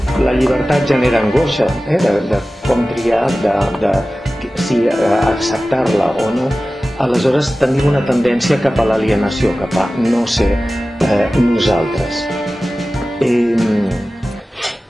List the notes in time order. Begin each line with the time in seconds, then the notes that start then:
0.06 A#1 A#2 D4 F4 A#4, kick, closed hi-hat
0.40 D4, closed hi-hat
0.71 D4 F4 A#4, snare, clap, closed hi-hat
1.03 D4 F4 A#4 D5, kick, closed hi-hat
1.35 D4 F4 A#4 F5, kick, closed hi-hat
1.52 G5
1.67 D4 A5, kick, closed hi-hat
1.98 D4 F4 C5 A#5, snare, clap, closed hi-hat
2.31 C6, kick, open hi-hat
2.63 D2 D3 D4 F4 A4, kick, closed hi-hat
2.68 A3
2.97 closed hi-hat
3.13 G4
3.27 A3 D4 F4 A4, snare, clap, closed hi-hat
3.60 D4 F4 A4, kick, closed hi-hat
3.87 A#3
3.93 A3 D4 E4 C5, kick, closed hi-hat
4.00 F4
4.25 D4, kick, closed hi-hat
4.58 D4 F4 A4, snare, clap, closed hi-hat
4.90 C4 E4, open hi-hat
5.21 D2 D3 F3 D4 A4, kick, closed hi-hat
5.54 D4, closed hi-hat
5.86 D4 F4 G4, snare, clap, closed hi-hat
6.18 D4 F4 A4, closed hi-hat
6.35 snare
6.50 D4 F4 A4, kick, closed hi-hat
6.83 D4, kick, closed hi-hat
7.15 snare, clap, closed hi-hat
7.31 C5 A5
7.47 G5, kick, open hi-hat
7.62 A4 F5
7.77 C2 C3 G3 C4 E4 G4, kick, closed hi-hat
8.12 closed hi-hat
8.28 G4
8.43 G3 C4 E4 G4, snare, clap, closed hi-hat
8.75 C4 E4 G4, kick, closed hi-hat
8.92 snare
9.08 C4 E4 G4, kick, closed hi-hat
9.40 D4, kick, closed hi-hat
9.57 A3
9.72 C4 E4 A#5, snare, clap, closed hi-hat
10.05 A#3 C4, open hi-hat
10.36 A#1 A#2 A#3 D4 F4 A#4, kick, closed hi-hat
10.69 D4, closed hi-hat
11.01 C4 D4 F4 C5, snare, clap, closed hi-hat
11.33 D4 F4 A#4, kick, closed hi-hat
11.64 D2 D3 D4 F4 A4, kick, closed hi-hat
11.98 D4, kick, closed hi-hat
12.29 D4 F4 A4, snare
12.46 snare
12.62 D4, snare
12.78 snare
12.94 G1 G2 F4 G4 A#4, kick, closed hi-hat
13.27 A#3, closed hi-hat
13.59 F4 G4 A#4, snare, clap, closed hi-hat
13.91 kick, closed hi-hat
14.23 G3 F4 G4 C5, kick, closed hi-hat